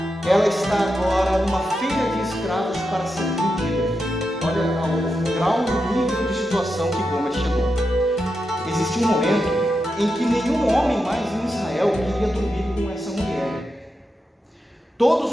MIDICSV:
0, 0, Header, 1, 5, 480
1, 0, Start_track
1, 0, Key_signature, 1, "minor"
1, 0, Tempo, 835655
1, 1093, Time_signature, 9, 3, 24, 8
1, 8496, End_track
2, 0, Start_track
2, 0, Title_t, "Bouzouki"
2, 0, Program_c, 0, 25
2, 0, Note_on_c, 0, 67, 78
2, 128, Note_off_c, 0, 67, 0
2, 131, Note_on_c, 0, 66, 83
2, 364, Note_off_c, 0, 66, 0
2, 366, Note_on_c, 0, 67, 87
2, 406, Note_off_c, 0, 67, 0
2, 413, Note_on_c, 0, 67, 63
2, 449, Note_off_c, 0, 67, 0
2, 455, Note_on_c, 0, 67, 72
2, 496, Note_off_c, 0, 67, 0
2, 503, Note_on_c, 0, 67, 48
2, 539, Note_off_c, 0, 67, 0
2, 545, Note_on_c, 0, 67, 66
2, 579, Note_off_c, 0, 67, 0
2, 586, Note_on_c, 0, 67, 54
2, 627, Note_off_c, 0, 67, 0
2, 634, Note_on_c, 0, 67, 62
2, 673, Note_off_c, 0, 67, 0
2, 681, Note_on_c, 0, 67, 52
2, 716, Note_off_c, 0, 67, 0
2, 723, Note_on_c, 0, 67, 59
2, 759, Note_off_c, 0, 67, 0
2, 766, Note_on_c, 0, 67, 58
2, 804, Note_off_c, 0, 67, 0
2, 848, Note_on_c, 0, 69, 84
2, 962, Note_off_c, 0, 69, 0
2, 978, Note_on_c, 0, 71, 90
2, 1087, Note_off_c, 0, 71, 0
2, 1089, Note_on_c, 0, 69, 98
2, 1315, Note_off_c, 0, 69, 0
2, 1329, Note_on_c, 0, 67, 75
2, 1574, Note_off_c, 0, 67, 0
2, 1576, Note_on_c, 0, 66, 82
2, 1819, Note_off_c, 0, 66, 0
2, 1821, Note_on_c, 0, 67, 94
2, 1930, Note_off_c, 0, 67, 0
2, 1941, Note_on_c, 0, 69, 89
2, 2054, Note_off_c, 0, 69, 0
2, 2056, Note_on_c, 0, 71, 82
2, 2279, Note_off_c, 0, 71, 0
2, 2297, Note_on_c, 0, 72, 89
2, 2408, Note_off_c, 0, 72, 0
2, 2418, Note_on_c, 0, 72, 88
2, 2533, Note_off_c, 0, 72, 0
2, 2535, Note_on_c, 0, 72, 93
2, 2598, Note_off_c, 0, 72, 0
2, 2598, Note_on_c, 0, 71, 93
2, 3017, Note_off_c, 0, 71, 0
2, 3020, Note_on_c, 0, 72, 98
2, 3242, Note_off_c, 0, 72, 0
2, 3258, Note_on_c, 0, 71, 94
2, 3493, Note_off_c, 0, 71, 0
2, 3496, Note_on_c, 0, 72, 90
2, 3720, Note_off_c, 0, 72, 0
2, 3741, Note_on_c, 0, 71, 91
2, 3963, Note_off_c, 0, 71, 0
2, 3976, Note_on_c, 0, 69, 92
2, 4212, Note_off_c, 0, 69, 0
2, 4214, Note_on_c, 0, 71, 82
2, 4461, Note_off_c, 0, 71, 0
2, 4467, Note_on_c, 0, 71, 95
2, 4687, Note_off_c, 0, 71, 0
2, 4699, Note_on_c, 0, 69, 88
2, 4739, Note_off_c, 0, 69, 0
2, 4746, Note_on_c, 0, 69, 58
2, 4787, Note_off_c, 0, 69, 0
2, 4794, Note_on_c, 0, 69, 68
2, 4834, Note_off_c, 0, 69, 0
2, 4843, Note_on_c, 0, 69, 52
2, 4867, Note_off_c, 0, 69, 0
2, 4874, Note_on_c, 0, 69, 65
2, 4918, Note_off_c, 0, 69, 0
2, 4924, Note_on_c, 0, 69, 58
2, 4960, Note_off_c, 0, 69, 0
2, 4967, Note_on_c, 0, 69, 56
2, 4998, Note_off_c, 0, 69, 0
2, 5005, Note_on_c, 0, 69, 57
2, 5045, Note_off_c, 0, 69, 0
2, 5052, Note_on_c, 0, 69, 63
2, 5086, Note_off_c, 0, 69, 0
2, 5093, Note_on_c, 0, 69, 62
2, 5135, Note_off_c, 0, 69, 0
2, 5186, Note_on_c, 0, 69, 91
2, 5295, Note_off_c, 0, 69, 0
2, 5303, Note_on_c, 0, 71, 87
2, 5652, Note_off_c, 0, 71, 0
2, 5654, Note_on_c, 0, 69, 78
2, 5692, Note_off_c, 0, 69, 0
2, 5699, Note_on_c, 0, 69, 56
2, 5739, Note_off_c, 0, 69, 0
2, 5746, Note_on_c, 0, 69, 64
2, 5782, Note_off_c, 0, 69, 0
2, 5789, Note_on_c, 0, 69, 58
2, 5827, Note_off_c, 0, 69, 0
2, 5834, Note_on_c, 0, 69, 67
2, 5874, Note_off_c, 0, 69, 0
2, 5882, Note_on_c, 0, 69, 52
2, 5913, Note_off_c, 0, 69, 0
2, 5920, Note_on_c, 0, 69, 55
2, 5960, Note_off_c, 0, 69, 0
2, 5973, Note_on_c, 0, 69, 55
2, 6000, Note_off_c, 0, 69, 0
2, 6007, Note_on_c, 0, 69, 62
2, 6046, Note_off_c, 0, 69, 0
2, 6057, Note_on_c, 0, 69, 57
2, 6093, Note_off_c, 0, 69, 0
2, 6142, Note_on_c, 0, 67, 85
2, 6326, Note_off_c, 0, 67, 0
2, 6347, Note_on_c, 0, 66, 56
2, 6384, Note_off_c, 0, 66, 0
2, 6390, Note_on_c, 0, 64, 76
2, 7320, Note_off_c, 0, 64, 0
2, 7568, Note_on_c, 0, 64, 77
2, 7795, Note_off_c, 0, 64, 0
2, 8496, End_track
3, 0, Start_track
3, 0, Title_t, "Accordion"
3, 0, Program_c, 1, 21
3, 0, Note_on_c, 1, 64, 64
3, 122, Note_off_c, 1, 64, 0
3, 142, Note_on_c, 1, 63, 75
3, 361, Note_off_c, 1, 63, 0
3, 374, Note_on_c, 1, 64, 85
3, 831, Note_off_c, 1, 64, 0
3, 852, Note_on_c, 1, 66, 76
3, 964, Note_off_c, 1, 66, 0
3, 974, Note_on_c, 1, 67, 96
3, 1086, Note_off_c, 1, 67, 0
3, 1091, Note_on_c, 1, 64, 79
3, 1316, Note_off_c, 1, 64, 0
3, 1338, Note_on_c, 1, 64, 68
3, 1560, Note_off_c, 1, 64, 0
3, 1575, Note_on_c, 1, 60, 76
3, 1798, Note_off_c, 1, 60, 0
3, 1820, Note_on_c, 1, 64, 86
3, 1929, Note_off_c, 1, 64, 0
3, 1941, Note_on_c, 1, 66, 65
3, 2050, Note_off_c, 1, 66, 0
3, 2058, Note_on_c, 1, 64, 75
3, 2280, Note_off_c, 1, 64, 0
3, 2299, Note_on_c, 1, 69, 85
3, 2407, Note_off_c, 1, 69, 0
3, 2415, Note_on_c, 1, 69, 81
3, 2527, Note_off_c, 1, 69, 0
3, 2537, Note_on_c, 1, 64, 83
3, 2995, Note_off_c, 1, 64, 0
3, 3019, Note_on_c, 1, 69, 76
3, 3242, Note_off_c, 1, 69, 0
3, 3262, Note_on_c, 1, 66, 86
3, 3483, Note_off_c, 1, 66, 0
3, 3509, Note_on_c, 1, 69, 78
3, 3727, Note_off_c, 1, 69, 0
3, 3744, Note_on_c, 1, 66, 82
3, 3965, Note_off_c, 1, 66, 0
3, 3974, Note_on_c, 1, 66, 86
3, 4200, Note_off_c, 1, 66, 0
3, 4217, Note_on_c, 1, 66, 81
3, 4442, Note_off_c, 1, 66, 0
3, 4451, Note_on_c, 1, 67, 79
3, 4678, Note_off_c, 1, 67, 0
3, 4700, Note_on_c, 1, 66, 85
3, 5157, Note_off_c, 1, 66, 0
3, 5179, Note_on_c, 1, 66, 74
3, 5291, Note_off_c, 1, 66, 0
3, 5308, Note_on_c, 1, 67, 101
3, 5641, Note_off_c, 1, 67, 0
3, 5659, Note_on_c, 1, 64, 76
3, 6117, Note_off_c, 1, 64, 0
3, 6138, Note_on_c, 1, 64, 76
3, 6324, Note_off_c, 1, 64, 0
3, 6334, Note_on_c, 1, 63, 42
3, 6374, Note_off_c, 1, 63, 0
3, 6385, Note_on_c, 1, 59, 63
3, 7318, Note_off_c, 1, 59, 0
3, 7581, Note_on_c, 1, 59, 68
3, 7802, Note_off_c, 1, 59, 0
3, 8496, End_track
4, 0, Start_track
4, 0, Title_t, "Steel-string acoustic guitar"
4, 0, Program_c, 2, 25
4, 0, Note_on_c, 2, 52, 58
4, 136, Note_on_c, 2, 55, 46
4, 136, Note_on_c, 2, 59, 51
4, 141, Note_on_c, 2, 71, 60
4, 357, Note_off_c, 2, 52, 0
4, 369, Note_on_c, 2, 47, 72
4, 518, Note_off_c, 2, 59, 0
4, 519, Note_off_c, 2, 55, 0
4, 522, Note_off_c, 2, 71, 0
4, 612, Note_on_c, 2, 64, 49
4, 616, Note_on_c, 2, 67, 34
4, 617, Note_on_c, 2, 71, 52
4, 837, Note_off_c, 2, 47, 0
4, 850, Note_off_c, 2, 64, 0
4, 852, Note_off_c, 2, 67, 0
4, 853, Note_off_c, 2, 71, 0
4, 855, Note_on_c, 2, 64, 53
4, 860, Note_on_c, 2, 71, 59
4, 861, Note_on_c, 2, 67, 47
4, 1047, Note_off_c, 2, 64, 0
4, 1048, Note_off_c, 2, 67, 0
4, 1049, Note_off_c, 2, 71, 0
4, 1093, Note_on_c, 2, 57, 75
4, 1331, Note_on_c, 2, 64, 48
4, 1335, Note_on_c, 2, 69, 46
4, 1339, Note_on_c, 2, 72, 50
4, 1559, Note_off_c, 2, 57, 0
4, 1575, Note_on_c, 2, 52, 72
4, 1717, Note_off_c, 2, 64, 0
4, 1720, Note_off_c, 2, 69, 0
4, 1720, Note_off_c, 2, 72, 0
4, 1814, Note_on_c, 2, 64, 49
4, 1814, Note_on_c, 2, 69, 46
4, 1817, Note_on_c, 2, 60, 62
4, 2041, Note_off_c, 2, 52, 0
4, 2062, Note_on_c, 2, 57, 64
4, 2198, Note_off_c, 2, 64, 0
4, 2199, Note_off_c, 2, 69, 0
4, 2201, Note_off_c, 2, 60, 0
4, 2295, Note_on_c, 2, 64, 54
4, 2299, Note_on_c, 2, 60, 62
4, 2301, Note_on_c, 2, 69, 41
4, 2525, Note_off_c, 2, 57, 0
4, 2541, Note_on_c, 2, 52, 78
4, 2680, Note_off_c, 2, 64, 0
4, 2682, Note_off_c, 2, 69, 0
4, 2683, Note_off_c, 2, 60, 0
4, 2775, Note_on_c, 2, 64, 46
4, 2779, Note_on_c, 2, 60, 54
4, 2780, Note_on_c, 2, 69, 42
4, 3005, Note_off_c, 2, 52, 0
4, 3010, Note_off_c, 2, 64, 0
4, 3012, Note_off_c, 2, 69, 0
4, 3016, Note_on_c, 2, 64, 61
4, 3023, Note_on_c, 2, 69, 46
4, 3024, Note_on_c, 2, 72, 61
4, 3163, Note_off_c, 2, 60, 0
4, 3209, Note_off_c, 2, 64, 0
4, 3211, Note_off_c, 2, 69, 0
4, 3213, Note_off_c, 2, 72, 0
4, 3256, Note_on_c, 2, 59, 74
4, 3496, Note_on_c, 2, 66, 44
4, 3497, Note_off_c, 2, 59, 0
4, 3499, Note_on_c, 2, 69, 47
4, 3500, Note_on_c, 2, 75, 58
4, 3735, Note_on_c, 2, 54, 69
4, 3881, Note_off_c, 2, 69, 0
4, 3882, Note_off_c, 2, 66, 0
4, 3884, Note_off_c, 2, 75, 0
4, 3975, Note_on_c, 2, 69, 50
4, 3979, Note_on_c, 2, 75, 55
4, 3980, Note_on_c, 2, 71, 43
4, 4203, Note_off_c, 2, 54, 0
4, 4218, Note_on_c, 2, 59, 58
4, 4362, Note_off_c, 2, 69, 0
4, 4363, Note_off_c, 2, 71, 0
4, 4364, Note_off_c, 2, 75, 0
4, 4456, Note_on_c, 2, 69, 54
4, 4457, Note_on_c, 2, 71, 49
4, 4462, Note_on_c, 2, 75, 51
4, 4685, Note_off_c, 2, 59, 0
4, 4693, Note_on_c, 2, 54, 68
4, 4842, Note_off_c, 2, 69, 0
4, 4843, Note_off_c, 2, 71, 0
4, 4844, Note_off_c, 2, 75, 0
4, 4935, Note_on_c, 2, 69, 50
4, 4938, Note_on_c, 2, 71, 51
4, 4943, Note_on_c, 2, 75, 51
4, 5162, Note_off_c, 2, 54, 0
4, 5170, Note_off_c, 2, 69, 0
4, 5173, Note_off_c, 2, 71, 0
4, 5176, Note_off_c, 2, 75, 0
4, 5177, Note_on_c, 2, 69, 62
4, 5180, Note_on_c, 2, 71, 47
4, 5183, Note_on_c, 2, 75, 66
4, 5370, Note_off_c, 2, 69, 0
4, 5372, Note_off_c, 2, 71, 0
4, 5374, Note_off_c, 2, 75, 0
4, 5420, Note_on_c, 2, 52, 70
4, 5654, Note_on_c, 2, 67, 47
4, 5658, Note_on_c, 2, 64, 41
4, 5662, Note_on_c, 2, 71, 55
4, 5886, Note_off_c, 2, 52, 0
4, 5900, Note_on_c, 2, 47, 70
4, 6041, Note_off_c, 2, 64, 0
4, 6041, Note_off_c, 2, 67, 0
4, 6045, Note_off_c, 2, 71, 0
4, 6136, Note_on_c, 2, 64, 54
4, 6140, Note_on_c, 2, 67, 49
4, 6143, Note_on_c, 2, 71, 61
4, 6365, Note_off_c, 2, 47, 0
4, 6376, Note_on_c, 2, 52, 64
4, 6521, Note_off_c, 2, 64, 0
4, 6523, Note_off_c, 2, 67, 0
4, 6526, Note_off_c, 2, 71, 0
4, 6615, Note_on_c, 2, 64, 60
4, 6620, Note_on_c, 2, 67, 52
4, 6620, Note_on_c, 2, 71, 52
4, 6843, Note_off_c, 2, 52, 0
4, 6859, Note_on_c, 2, 47, 67
4, 7001, Note_off_c, 2, 64, 0
4, 7002, Note_off_c, 2, 71, 0
4, 7003, Note_off_c, 2, 67, 0
4, 7095, Note_on_c, 2, 64, 47
4, 7098, Note_on_c, 2, 67, 45
4, 7100, Note_on_c, 2, 71, 47
4, 7323, Note_off_c, 2, 47, 0
4, 7328, Note_off_c, 2, 64, 0
4, 7328, Note_off_c, 2, 67, 0
4, 7329, Note_off_c, 2, 71, 0
4, 7334, Note_on_c, 2, 64, 56
4, 7336, Note_on_c, 2, 67, 53
4, 7340, Note_on_c, 2, 71, 52
4, 7528, Note_off_c, 2, 64, 0
4, 7528, Note_off_c, 2, 67, 0
4, 7528, Note_off_c, 2, 71, 0
4, 7574, Note_on_c, 2, 40, 59
4, 7578, Note_on_c, 2, 47, 43
4, 7578, Note_on_c, 2, 52, 51
4, 7584, Note_on_c, 2, 55, 48
4, 7585, Note_on_c, 2, 59, 64
4, 7799, Note_off_c, 2, 40, 0
4, 7799, Note_off_c, 2, 47, 0
4, 7801, Note_off_c, 2, 52, 0
4, 7802, Note_off_c, 2, 55, 0
4, 7804, Note_off_c, 2, 59, 0
4, 8496, End_track
5, 0, Start_track
5, 0, Title_t, "Upright bass"
5, 0, Program_c, 3, 32
5, 0, Note_on_c, 3, 40, 88
5, 230, Note_off_c, 3, 40, 0
5, 373, Note_on_c, 3, 35, 100
5, 878, Note_off_c, 3, 35, 0
5, 1093, Note_on_c, 3, 33, 84
5, 1430, Note_off_c, 3, 33, 0
5, 1569, Note_on_c, 3, 40, 87
5, 1907, Note_off_c, 3, 40, 0
5, 2051, Note_on_c, 3, 33, 98
5, 2389, Note_off_c, 3, 33, 0
5, 2539, Note_on_c, 3, 40, 100
5, 3043, Note_off_c, 3, 40, 0
5, 3262, Note_on_c, 3, 35, 93
5, 3597, Note_off_c, 3, 35, 0
5, 3745, Note_on_c, 3, 42, 98
5, 4080, Note_off_c, 3, 42, 0
5, 4226, Note_on_c, 3, 35, 101
5, 4560, Note_off_c, 3, 35, 0
5, 4703, Note_on_c, 3, 42, 90
5, 5206, Note_off_c, 3, 42, 0
5, 5424, Note_on_c, 3, 40, 98
5, 5759, Note_off_c, 3, 40, 0
5, 5905, Note_on_c, 3, 35, 86
5, 6239, Note_off_c, 3, 35, 0
5, 6381, Note_on_c, 3, 40, 96
5, 6716, Note_off_c, 3, 40, 0
5, 6859, Note_on_c, 3, 35, 90
5, 7362, Note_off_c, 3, 35, 0
5, 7579, Note_on_c, 3, 40, 90
5, 7801, Note_off_c, 3, 40, 0
5, 8496, End_track
0, 0, End_of_file